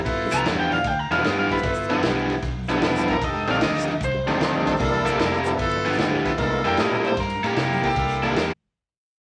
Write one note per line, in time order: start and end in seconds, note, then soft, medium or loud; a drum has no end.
0.04 0.31 G1 loud
0.04 0.55 B3 medium
0.04 0.56 E4 medium
0.04 0.56 F4 medium
0.04 0.56 A4 loud
0.04 kick loud
0.04 snare soft
0.04 ride medium
0.32 0.43 C2 medium
0.32 0.44 G2 medium
0.32 0.44 F3 medium
0.32 0.45 B3 medium
0.32 0.45 E4 loud
0.32 0.46 A#5 loud
0.32 snare soft
0.32 ride medium
0.44 0.83 E2 loud
0.44 0.76 G2 medium
0.44 0.76 F3 medium
0.44 0.76 B3 medium
0.44 0.76 E4 medium
0.44 snare loud
0.44 ride medium
0.59 0.72 G5 medium
0.72 0.87 F5 medium
0.72 snare soft
0.72 ride medium
0.84 1.10 D2 loud
0.84 0.99 G5 medium
0.84 kick loud
0.84 snare soft
0.84 ride medium
0.99 1.11 A#5 medium
1.11 1.23 E2 medium
1.11 1.23 G2 medium
1.11 1.23 F3 medium
1.11 1.23 B3 medium
1.11 1.24 B3 medium
1.11 1.23 D4 medium
1.11 1.24 E4 medium
1.11 1.23 E4 medium
1.11 1.23 A4 medium
1.11 1.26 F5 medium
1.11 snare soft
1.11 ride medium
1.23 1.62 G2 medium
1.23 1.54 G2 medium
1.23 1.55 F3 medium
1.23 1.55 B3 medium
1.23 1.55 E4 medium
1.23 1.38 D#5 medium
1.23 snare loud
1.23 ride medium
1.39 1.51 F5 medium
1.49 1.58 B3 medium
1.49 1.58 E4 medium
1.49 1.58 F4 medium
1.49 1.59 A4 medium
1.49 1.73 B4 medium
1.49 kick medium
1.49 snare soft
1.49 ride medium
1.62 2.02 G1 medium
1.62 2.13 B3 medium
1.62 2.13 E4 medium
1.62 2.13 F4 medium
1.62 2.14 A4 medium
1.62 kick loud
1.62 snare soft
1.62 ride medium
1.89 2.01 G2 medium
1.89 2.01 F3 medium
1.89 2.02 F3 medium
1.89 2.02 B3 medium
1.89 2.02 D4 medium
1.89 2.02 E4 medium
1.89 2.03 E4 medium
1.89 2.02 A4 medium
1.89 snare soft
1.89 ride medium
2.03 2.41 B1 medium
2.03 2.33 G2 medium
2.03 2.34 F3 medium
2.03 2.34 B3 medium
2.03 2.34 E4 medium
2.03 snare loud
2.03 ride medium
2.30 snare soft
2.30 ride medium
2.42 2.81 B1 loud
2.42 kick loud
2.42 snare soft
2.42 ride medium
2.68 2.80 G2 medium
2.68 3.19 F3 medium
2.68 2.81 F3 medium
2.68 3.19 B3 medium
2.68 2.81 B3 medium
2.68 3.19 D4 medium
2.68 2.82 E4 medium
2.68 3.19 E4 medium
2.68 3.20 A4 medium
2.68 snare soft
2.68 ride medium
2.81 3.22 E1 medium
2.81 3.12 G2 medium
2.81 3.12 F3 medium
2.81 3.13 B3 medium
2.81 3.13 E4 medium
2.81 snare loud
2.81 ride medium
3.07 3.16 B3 medium
3.07 3.16 E4 medium
3.07 3.16 F4 medium
3.07 3.17 A4 medium
3.07 3.23 A#4 medium
3.07 kick medium
3.07 snare soft
3.07 ride medium
3.21 3.47 F1 medium
3.21 3.72 D4 medium
3.21 3.72 D#4 medium
3.21 3.72 G4 medium
3.21 3.73 A4 medium
3.21 3.49 D#5 medium
3.21 kick loud
3.21 snare soft
3.21 ride medium
3.47 3.60 A#1 medium
3.47 3.60 F2 medium
3.47 3.61 D#3 medium
3.47 3.60 G3 medium
3.47 3.61 A3 medium
3.47 3.60 C4 medium
3.47 3.61 D4 loud
3.47 3.60 D4 medium
3.47 3.60 D#4 medium
3.47 3.61 A4 loud
3.47 3.62 F5 medium
3.47 snare soft
3.47 ride medium
3.61 3.99 D2 loud
3.61 3.92 F2 medium
3.61 3.92 D#3 medium
3.61 3.92 A3 medium
3.61 3.92 D4 medium
3.61 4.01 D#5 medium
3.61 snare loud
3.61 ride medium
3.88 snare soft
3.88 ride medium
4.00 4.26 C2 medium
4.00 4.79 C5 loud
4.00 kick loud
4.00 snare soft
4.00 ride medium
4.26 4.40 D2 medium
4.26 4.39 F2 medium
4.26 4.40 D#3 medium
4.26 4.77 G3 medium
4.26 4.40 A3 medium
4.26 4.77 C4 medium
4.26 4.77 D4 medium
4.26 4.40 D4 medium
4.26 4.77 D#4 medium
4.26 4.78 A4 medium
4.26 snare soft
4.26 ride medium
4.40 4.78 D2 medium
4.40 4.70 F2 medium
4.40 4.71 D#3 medium
4.40 4.71 A3 medium
4.40 4.71 D4 medium
4.40 snare loud
4.40 ride medium
4.66 4.74 D4 medium
4.66 4.75 D#4 medium
4.66 4.75 G4 medium
4.66 4.75 A4 loud
4.66 kick medium
4.66 snare soft
4.66 ride medium
4.79 5.18 C2 loud
4.79 5.40 G3 medium
4.79 5.29 A#3 loud
4.79 5.40 A#3 medium
4.79 5.30 D4 loud
4.79 5.41 D4 medium
4.79 5.30 E4 medium
4.79 5.41 E4 medium
4.79 5.30 A4 loud
4.79 5.41 A4 medium
4.79 kick loud
4.79 snare soft
4.79 ride medium
5.05 5.17 C3 medium
5.05 5.18 A#3 medium
5.05 5.18 E4 medium
5.05 5.18 A4 loud
5.05 kick medium
5.05 snare soft
5.05 ride medium
5.18 5.58 F1 medium
5.18 5.49 C3 medium
5.18 5.49 A#3 medium
5.18 5.50 E4 medium
5.18 5.50 A4 medium
5.18 snare loud
5.18 ride medium
5.45 5.57 F3 medium
5.45 5.57 B3 medium
5.45 5.58 D4 medium
5.45 5.58 E4 medium
5.45 5.58 A4 medium
5.45 snare soft
5.45 ride medium
5.58 5.97 G1 loud
5.58 6.08 B3 loud
5.58 6.08 E4 medium
5.58 6.09 F4 medium
5.58 6.09 A4 loud
5.58 kick loud
5.58 snare soft
5.58 ride medium
5.85 5.97 G2 medium
5.85 5.97 F3 medium
5.85 5.97 B3 medium
5.85 5.98 E4 medium
5.85 snare soft
5.85 ride medium
5.98 6.36 D2 medium
5.98 6.28 G2 medium
5.98 6.29 F3 medium
5.98 6.29 B3 medium
5.98 6.29 E4 medium
5.98 snare loud
5.98 ride medium
6.24 6.32 B3 loud
6.24 6.32 E4 medium
6.24 6.33 F4 medium
6.24 6.33 A4 loud
6.24 kick medium
6.24 snare soft
6.24 ride medium
6.37 6.63 C2 medium
6.37 6.61 G#3 medium
6.37 6.88 A#3 loud
6.37 6.62 B3 medium
6.37 6.88 D4 medium
6.37 6.62 D#4 medium
6.37 6.88 E4 medium
6.37 6.62 F4 medium
6.37 6.89 A4 loud
6.37 6.62 A#4 medium
6.37 kick loud
6.37 snare soft
6.37 ride medium
6.63 6.77 F2 medium
6.63 6.77 C3 medium
6.63 6.98 G3 medium
6.63 6.98 A#3 soft
6.63 6.77 A#3 medium
6.63 6.99 D4 soft
6.63 6.99 E4 medium
6.63 6.78 E4 medium
6.63 6.78 A4 medium
6.63 6.99 A4 medium
6.63 6.78 G5 medium
6.63 snare soft
6.63 ride medium
6.77 7.16 A2 medium
6.77 7.08 C3 medium
6.77 7.08 A#3 medium
6.77 7.08 E4 medium
6.77 7.09 A4 medium
6.77 7.04 D#5 medium
6.77 snare loud
6.77 ride medium
7.03 7.15 G3 medium
7.03 7.15 A#3 medium
7.03 7.16 D4 medium
7.03 7.16 E4 medium
7.03 7.16 A4 medium
7.03 7.18 C5 medium
7.03 snare soft
7.03 ride medium
7.17 7.43 G2 loud
7.17 7.47 A#4 medium
7.17 kick loud
7.17 snare soft
7.17 ride medium
7.43 7.56 A2 medium
7.43 7.55 C3 medium
7.43 7.56 A#3 medium
7.43 7.56 E4 medium
7.43 7.84 G4 medium
7.43 7.57 A4 medium
7.43 snare soft
7.43 ride medium
7.56 7.87 C3 medium
7.56 7.95 C3 medium
7.56 7.87 A#3 medium
7.56 7.88 E4 medium
7.56 7.88 A4 medium
7.56 snare loud
7.56 ride medium
7.82 7.91 A#3 medium
7.82 7.91 D4 medium
7.82 7.91 E4 medium
7.82 8.23 G4 loud
7.82 7.91 A4 medium
7.82 kick medium
7.82 snare soft
7.82 ride medium
7.95 8.34 C2 medium
7.95 8.46 A#3 medium
7.95 8.46 D4 medium
7.95 8.47 E4 medium
7.95 8.47 A4 medium
7.95 kick loud
7.95 snare soft
7.95 ride medium
8.22 8.34 C3 medium
8.22 8.35 G3 medium
8.22 8.35 A#3 medium
8.22 8.35 D4 medium
8.22 8.35 E4 medium
8.22 8.36 A4 medium
8.22 8.35 A4 medium
8.22 snare soft
8.22 ride medium
8.35 8.54 E2 medium
8.35 8.54 C3 medium
8.35 8.54 A#3 medium
8.35 8.54 E4 medium
8.35 8.54 A4 medium
8.35 snare loud
8.35 ride medium